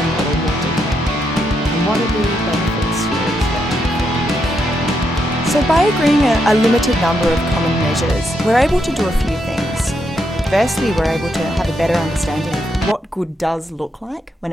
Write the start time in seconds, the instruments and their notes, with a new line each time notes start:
Already playing: overdriven electric guitar E2 B2 E3, distorted electric guitar E3 G#3 B3 E4, lead electric guitar B3 B4
0.04 picked electric bass E1, crash
0.18 picked electric bass E1, overdriven electric guitar E2 B2 E3, snare, crash
0.33 picked electric bass E2, kick, crash
0.48 picked electric bass E1, overdriven electric guitar E2 B2 E3, kick, crash
0.62 picked electric bass E1, distorted electric guitar E3 G#3 B3 E4, crash
0.76 picked electric bass D2, overdriven electric guitar E2 B2 E3, distorted electric guitar E3 G#3 B3 E4, snare, crash
0.92 picked electric bass E1, kick, crash
1.06 picked electric bass D2, distorted electric guitar D3 A3 D4 F#4, overdriven electric guitar D3 A3 D4, kick, crash
1.21 picked electric bass D2, crash
1.36 picked electric bass D2, overdriven electric guitar D3 A3 D4, snare, crash
1.51 picked electric bass D3, kick, crash
1.65 picked electric bass D2, overdriven electric guitar D3 A3 D4, kick, crash
1.79 picked electric bass D2, distorted electric guitar D3 A3 D4 F#4, crash
1.94 picked electric bass B2, distorted electric guitar D3 A3 D4 F#4, overdriven electric guitar D3 A3 D4, snare, crash
2.09 picked electric bass D2, kick, crash
2.23 picked electric bass A1, distorted electric guitar A2 E3 A3 C#4 E4, overdriven electric guitar A2 E3 A3, kick, crash
2.39 picked electric bass A1, crash
2.53 picked electric bass A1, overdriven electric guitar A2 E3 A3, snare, crash
2.67 picked electric bass A2, kick, crash
2.82 picked electric bass A1, overdriven electric guitar A2 E3 A3, kick, crash
2.96 picked electric bass A1, distorted electric guitar A2 E3 A3 C#4 E4, crash
3.11 picked electric bass F#2, distorted electric guitar A2 E3 A3 C#4 E4, overdriven electric guitar A2 E3 A3, lead electric guitar A4 A5, snare
3.27 picked electric bass A1, lead electric guitar A4 A5, snare
3.40 picked electric bass E1, overdriven electric guitar E2 B2 E3, distorted electric guitar E3 G#3 B3 E4, lead electric guitar G#4 G#5, kick, crash
3.55 picked electric bass E1, lead electric guitar G#4 G#5, crash
3.70 picked electric bass E1, overdriven electric guitar E2 B2 E3, lead electric guitar F#4 F#5, snare, crash
3.85 picked electric bass E2, lead electric guitar G#4 G#5, kick, crash
3.99 picked electric bass E1, overdriven electric guitar E2 B2 E3, kick, crash
4.14 picked electric bass E1, distorted electric guitar E3 G#3 B3 E4, crash
4.28 picked electric bass D2, overdriven electric guitar E2 B2 E3, distorted electric guitar E3 G#3 B3 E4, lead electric guitar E4 E5, snare, crash
4.44 picked electric bass E1, lead electric guitar D4 D5, kick, crash
4.58 picked electric bass E1, overdriven electric guitar E2 B2 E3, distorted electric guitar E3 G#3 B3 E4, kick, crash
4.73 picked electric bass E1, crash
4.87 picked electric bass E1, overdriven electric guitar E2 B2 E3, snare, crash
5.02 picked electric bass E2, kick, crash
5.17 picked electric bass E1, overdriven electric guitar E2 B2 E3, kick, crash
5.31 picked electric bass E1, distorted electric guitar G#3 B3 E4, crash
5.35 distorted electric guitar E3
5.46 picked electric bass D2, overdriven electric guitar E2 B2 E3, distorted electric guitar E3 G#3 B3 E4, lead electric guitar F#4 F#5, snare, crash
5.62 picked electric bass E1, lead electric guitar F#4 F#5, kick, crash
5.76 picked electric bass D2, distorted electric guitar D3 A3 D4 F#4, overdriven electric guitar D3 A3 D4, kick, crash
5.89 picked electric bass D2, crash
6.00 lead electric guitar D4 D5
6.05 picked electric bass D2, overdriven electric guitar D3 A3 D4, snare, crash
6.20 picked electric bass D3, lead electric guitar E4 E5, kick, crash
6.35 picked electric bass D2, overdriven electric guitar D3 A3 D4, kick, crash
6.48 picked electric bass D2, distorted electric guitar D3 A3 D4 F#4, lead electric guitar E4 E5, crash
6.63 picked electric bass B2, distorted electric guitar D3 A3 D4 F#4, overdriven electric guitar D3 A3 D4, lead electric guitar F#4 F#5, snare, crash
6.78 picked electric bass D2, kick, crash
6.88 lead electric guitar D5
6.93 picked electric bass E1, overdriven electric guitar E2 B2 E3, distorted electric guitar E3 G#3 B3 E4, lead electric guitar E4 E5, kick, crash
7.07 picked electric bass E1, crash
7.22 picked electric bass E1, overdriven electric guitar E2 B2 E3, snare, crash
7.37 picked electric bass E2, kick, crash
7.52 picked electric bass E1, overdriven electric guitar E2 B2 E3, kick, snare
7.66 picked electric bass E1, distorted electric guitar E3 G#3 B3 E4, high tom
7.80 picked electric bass D2, overdriven electric guitar E2 B2 E3, distorted electric guitar E3 G#3 B3 E4, mid tom
7.95 picked electric bass E1, floor tom
8.10 picked electric bass E1, lead electric guitar E4 E5, kick, crash
8.25 picked electric bass E1
8.39 picked electric bass E1, snare, open hi-hat
8.62 kick
8.69 picked electric bass B1, kick, open hi-hat
8.84 picked electric bass D2
8.98 picked electric bass E2, lead electric guitar F#4 F#5, snare, open hi-hat
9.14 picked electric bass D2
9.21 kick
9.27 picked electric bass E1, lead electric guitar E4 E5, kick, open hi-hat
9.43 picked electric bass E1
9.57 picked electric bass E1, snare, open hi-hat
9.72 picked electric bass E1
9.80 kick
9.87 picked electric bass E1, lead electric guitar C#4 C#5, kick, open hi-hat
10.17 picked electric bass E1, lead electric guitar E4 E5, snare, open hi-hat
10.39 kick
10.46 picked electric bass G1, lead electric guitar G4 G5, kick, crash
10.62 picked electric bass G1
10.76 picked electric bass G1, snare, open hi-hat
10.91 lead electric guitar A4 A5
10.98 kick
11.05 picked electric bass D2, lead electric guitar G4 G5, kick, open hi-hat
11.20 picked electric bass E1
11.34 picked electric bass G2, lead electric guitar E4 E5, snare, open hi-hat
11.50 picked electric bass E2
11.57 kick
11.64 picked electric bass G1, lead electric guitar D4 D5, kick, open hi-hat
11.79 picked electric bass G1
11.94 picked electric bass G1, snare, open hi-hat
12.08 picked electric bass G1
12.16 kick
12.23 picked electric bass G1, kick, open hi-hat
12.52 picked electric bass B1, lead electric guitar F#4 F#5, snare, open hi-hat
12.75 kick
12.82 picked electric bass A1, overdriven electric guitar A2 E3 A3, distorted electric guitar A2 E3 A3 C#4 E4, lead electric guitar E4 E5, kick, crash